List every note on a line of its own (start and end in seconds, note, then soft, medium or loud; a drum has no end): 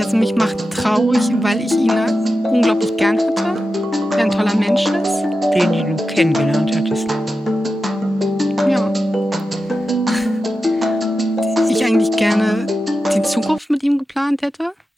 0.00 0.22 G3 medium
0.00 0.40 C#5 medium
0.00 0.22 D5 medium
0.00 maracas medium
0.21 0.78 G4 medium
0.21 0.77 B4 medium
0.40 0.77 E3 medium
0.40 0.77 B4 medium
0.40 clap medium
0.58 0.96 E3 medium
0.58 clap soft
0.58 maracas medium
0.78 1.15 B3 medium
0.78 1.33 B4 medium
0.78 clap soft
0.95 1.33 B3 medium
0.95 1.34 B4 medium
0.95 maracas soft
1.14 1.52 A3 medium
1.14 clap medium
1.14 maracas medium
1.33 1.71 A3 medium
1.51 2.08 E5 medium
1.51 maracas soft
1.70 2.08 E4 medium
1.70 maracas medium
1.89 2.24 A3 medium
1.89 2.44 E5 medium
1.89 clap medium
2.08 2.45 A3 medium
2.08 2.63 D5 medium
2.08 maracas medium
2.25 2.63 A3 medium
2.25 maracas medium
2.44 3.00 C#5 medium
2.44 3.01 E5 medium
2.63 3.00 E4 medium
2.63 2.98 E5 medium
2.63 clap medium
2.63 maracas medium
2.81 3.19 A4 medium
2.81 clap soft
2.81 maracas medium
2.99 3.38 E4 medium
2.99 3.56 E5 medium
2.99 clap soft
3.18 3.56 E4 medium
3.18 3.56 E5 medium
3.18 maracas medium
3.37 3.75 G3 medium
3.37 clap medium
3.37 maracas medium
3.55 3.93 G3 medium
3.55 clap soft
3.74 4.31 G4 medium
3.74 clap soft
3.74 maracas medium
3.83 4.01 C#6 medium
3.92 4.30 D4 medium
3.92 4.10 B5 medium
3.92 clap soft
3.92 maracas medium
4.02 4.20 C#6 medium
4.11 4.47 G3 medium
4.11 4.67 D5 medium
4.11 4.29 D6 medium
4.11 clap medium
4.20 4.38 B5 medium
4.29 4.68 G3 medium
4.29 4.47 G5 medium
4.29 maracas medium
4.39 4.57 A5 medium
4.48 4.86 G3 medium
4.48 4.65 B5 medium
4.48 maracas medium
4.58 4.76 A5 medium
4.67 5.24 D5 medium
4.67 4.85 B5 medium
4.76 4.94 G5 medium
4.86 5.23 D4 medium
4.86 5.03 D5 medium
4.86 clap medium
4.86 maracas medium
4.95 5.12 E5 medium
5.04 5.42 G4 medium
5.04 5.22 F#5 medium
5.04 clap soft
5.04 maracas medium
5.14 5.31 E5 medium
5.23 5.61 D4 medium
5.23 5.41 D5 medium
5.33 5.50 E5 medium
5.42 5.79 D4 medium
5.42 5.80 D5 medium
5.42 5.59 F#5 medium
5.42 maracas medium
5.52 5.69 D5 medium
5.60 5.99 A3 medium
5.60 5.78 C#5 medium
5.60 clap medium
5.60 maracas medium
5.70 5.88 B4 medium
5.79 6.17 A3 medium
5.98 6.54 A4 medium
5.98 6.54 E5 medium
5.98 maracas medium
6.16 6.54 E4 medium
6.16 maracas medium
6.35 6.71 A3 medium
6.35 6.91 E5 medium
6.35 clap medium
6.54 6.72 A3 medium
6.54 7.10 D5 medium
6.54 maracas medium
6.72 6.91 A3 medium
6.72 maracas medium
6.90 7.47 F#4 medium
6.90 7.47 A4 medium
7.09 7.46 D3 medium
7.09 7.45 A4 medium
7.09 clap medium
7.09 maracas medium
7.27 7.65 D3 medium
7.27 clap soft
7.27 maracas medium
7.46 7.84 A3 medium
7.46 8.03 A4 medium
7.46 clap soft
7.65 8.03 A3 medium
7.65 8.03 A4 medium
7.65 maracas medium
7.84 8.21 G3 medium
7.84 clap medium
7.84 maracas medium
8.02 8.40 G3 medium
8.21 8.77 G4 medium
8.21 8.77 D5 medium
8.21 maracas medium
8.40 8.77 D4 medium
8.40 maracas medium
8.58 8.94 G3 medium
8.58 9.14 D5 medium
8.58 clap medium
8.76 8.95 G3 medium
8.76 9.33 C#5 medium
8.76 maracas medium
8.95 9.14 G3 medium
8.95 maracas medium
9.14 9.70 G4 medium
9.14 9.70 B4 medium
9.33 9.70 E3 medium
9.33 9.70 B4 medium
9.33 clap medium
9.33 maracas medium
9.51 9.89 E3 medium
9.51 clap soft
9.51 maracas medium
9.70 10.07 B3 medium
9.70 10.26 B4 medium
9.70 clap soft
9.88 10.26 B3 medium
9.88 10.26 B4 medium
9.88 maracas medium
10.07 10.44 A3 medium
10.07 clap medium
10.07 maracas medium
10.26 10.63 A3 medium
10.44 11.01 A4 medium
10.44 11.00 E5 medium
10.44 maracas medium
10.63 11.01 E4 medium
10.63 maracas medium
10.81 11.17 A3 medium
10.81 11.37 E5 medium
10.81 clap medium
11.01 11.38 A3 medium
11.01 maracas medium
11.18 11.56 A3 medium
11.18 maracas medium
11.37 11.93 C#5 medium
11.37 11.94 E5 medium
11.56 11.93 E4 medium
11.56 11.93 E5 medium
11.56 clap medium
11.56 maracas medium
11.75 12.12 A4 medium
11.75 clap soft
11.75 maracas medium
11.94 12.31 E4 medium
11.94 12.50 E5 medium
11.94 clap soft
12.12 12.50 E4 medium
12.12 12.50 E5 medium
12.12 maracas medium
12.31 12.68 G3 medium
12.31 clap medium
12.31 maracas medium
12.49 12.86 G3 medium
12.68 13.25 G4 medium
12.68 13.24 D5 medium
12.68 maracas medium
12.87 13.24 D4 medium
12.87 maracas medium
13.05 13.41 G3 medium
13.05 13.58 D5 medium
13.05 clap medium
13.24 13.58 G3 medium
13.24 13.58 C#5 medium
13.24 maracas medium
13.42 13.58 G3 medium
13.42 maracas medium